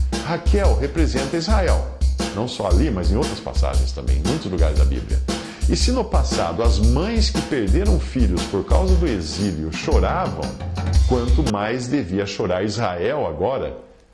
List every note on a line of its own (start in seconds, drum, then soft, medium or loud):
0.12 snare loud
0.12 closed hi-hat medium
0.12 tambourine medium
0.46 kick medium
0.46 snare soft
0.46 closed hi-hat medium
0.46 tambourine medium
0.56 closed hi-hat medium
0.64 kick loud
0.64 closed hi-hat medium
0.64 tambourine loud
0.81 snare soft
0.97 kick medium
0.97 closed hi-hat medium
0.97 tambourine soft
1.16 snare loud
1.16 closed hi-hat medium
1.16 tambourine medium
1.32 closed hi-hat soft
1.49 kick medium
1.49 closed hi-hat medium
1.49 tambourine medium
1.68 kick medium
1.68 closed hi-hat medium
1.68 tambourine medium
2.01 kick medium
2.01 closed hi-hat medium
2.01 tambourine medium
2.18 snare loud
2.18 closed hi-hat medium
2.18 tambourine medium
2.52 open hi-hat medium
2.52 tambourine medium
2.70 kick loud
2.70 closed hi-hat medium
2.70 tambourine loud
3.03 kick medium
3.03 closed hi-hat medium
3.03 tambourine soft
3.22 snare loud
3.22 closed hi-hat medium
3.22 tambourine medium
3.55 kick medium
3.55 closed hi-hat medium
3.55 tambourine medium
3.73 kick medium
3.73 closed hi-hat medium
3.73 tambourine medium
4.07 kick medium
4.07 closed hi-hat medium
4.07 tambourine medium
4.25 snare loud
4.25 closed hi-hat medium
4.25 tambourine medium
4.58 kick medium
4.58 open hi-hat medium
4.58 tambourine medium
4.76 kick loud
4.76 closed hi-hat medium
4.76 tambourine loud
4.94 snare soft
5.09 kick medium
5.09 closed hi-hat medium
5.09 tambourine soft
5.28 snare loud
5.28 closed hi-hat medium
5.28 tambourine medium
5.44 closed hi-hat soft
5.60 kick medium
5.60 closed hi-hat medium
5.60 tambourine medium
5.80 kick medium
5.80 closed hi-hat medium
5.80 tambourine medium
6.13 kick medium
6.13 closed hi-hat medium
6.13 tambourine medium
6.30 snare loud
6.30 closed hi-hat medium
6.30 tambourine medium
6.64 kick medium
6.64 snare soft
6.64 closed hi-hat medium
6.64 tambourine medium
6.83 kick loud
6.83 closed hi-hat medium
6.83 tambourine loud
7.00 snare soft
7.16 kick medium
7.16 closed hi-hat medium
7.16 tambourine soft
7.35 snare loud
7.35 closed hi-hat medium
7.35 tambourine medium
7.51 closed hi-hat soft
7.67 kick medium
7.67 closed hi-hat medium
7.67 tambourine medium
7.85 kick medium
7.85 closed hi-hat medium
7.85 tambourine medium
8.19 kick medium
8.19 closed hi-hat medium
8.19 tambourine medium
8.37 snare loud
8.37 closed hi-hat medium
8.37 tambourine medium
8.70 kick medium
8.70 snare soft
8.70 closed hi-hat medium
8.70 tambourine medium
8.88 kick loud
8.88 snare medium
8.88 tambourine medium
9.05 snare soft
9.21 tambourine soft
9.31 snare medium
9.40 high tom medium
9.40 tambourine medium
9.72 high tom medium
9.72 tambourine medium
9.83 mid tom medium
9.91 kick medium
9.91 tambourine medium
10.09 mid tom medium
10.25 mid tom medium
10.25 tambourine medium
10.42 mid tom medium
10.42 tambourine medium
10.60 floor tom medium
10.75 floor tom loud
10.75 tambourine medium
10.86 floor tom medium
10.93 kick loud
10.93 crash medium
10.93 tambourine loud
11.12 snare soft
11.27 kick medium
11.27 ride medium
11.27 tambourine medium
11.46 snare loud
11.46 ride medium
11.46 tambourine loud